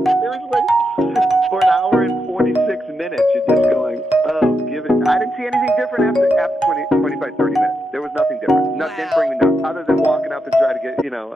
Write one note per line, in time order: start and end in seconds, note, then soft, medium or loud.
0.06 0.54 F#5 loud
0.53 0.66 G#5 loud
0.69 1.12 A#5 loud
0.98 1.17 C#4 medium
0.98 1.17 E4 medium
0.98 1.17 F#4 medium
0.98 1.17 A#4 medium
1.16 1.29 F#5 loud
1.31 1.59 F#5 loud
1.62 2.58 F#5 loud
1.92 2.11 B3 loud
1.92 2.11 D#4 medium
1.92 2.11 F#4 medium
1.92 2.11 A#4 loud
2.39 2.57 B3 medium
2.39 2.57 D#4 medium
2.39 2.58 F#4 medium
2.39 2.58 A#4 medium
2.55 3.19 D#5 medium
3.18 3.46 C#5 loud
3.48 3.67 B3 medium
3.48 3.67 D#4 medium
3.48 3.67 F#4 medium
3.48 3.67 A#4 medium
3.48 3.56 D#5 loud
3.57 3.63 C#5 medium
3.64 4.08 D#5 medium
4.12 5.08 D#5 loud
4.42 4.61 B3 loud
4.42 4.61 D#4 medium
4.42 4.61 F#4 medium
4.42 4.61 G#4 loud
4.89 5.07 B3 medium
4.89 5.07 D#4 medium
4.89 5.07 F#4 medium
4.89 5.07 G#4 medium
5.06 5.54 F#5 loud
5.53 5.66 G#5 loud
5.68 6.16 D#5 loud
5.98 6.17 B3 medium
5.98 6.17 D#4 medium
5.98 6.17 F#4 medium
5.98 6.17 G#4 medium
6.15 6.30 C#5 medium
6.31 6.62 D#5 medium
6.62 7.58 G#5 loud
6.91 7.11 C#4 loud
6.91 7.11 D#4 medium
6.91 7.11 F#4 medium
6.91 7.11 A#4 loud
7.39 7.57 C#4 medium
7.39 7.57 D#4 medium
7.39 7.57 F#4 medium
7.39 7.57 A#4 medium
7.55 8.19 F#5 medium
8.18 8.50 D#5 medium
8.48 8.67 C#4 medium
8.48 8.67 D#4 medium
8.48 8.67 F#4 medium
8.48 8.67 A#4 medium
8.48 9.13 F#5 loud
9.12 9.70 E5 medium
9.41 9.61 C#4 loud
9.41 9.61 E4 medium
9.41 9.61 F#4 medium
9.41 9.61 A#4 loud
9.89 10.07 C#4 medium
9.89 10.07 E4 medium
9.89 10.07 F#4 medium
9.89 10.07 A#4 medium
9.98 10.05 E5 medium
10.05 10.53 D#5 loud
10.53 11.02 E5 loud
10.98 11.02 C#4 medium
10.98 11.02 E4 medium
10.98 11.02 F#4 medium
10.98 11.02 A#4 medium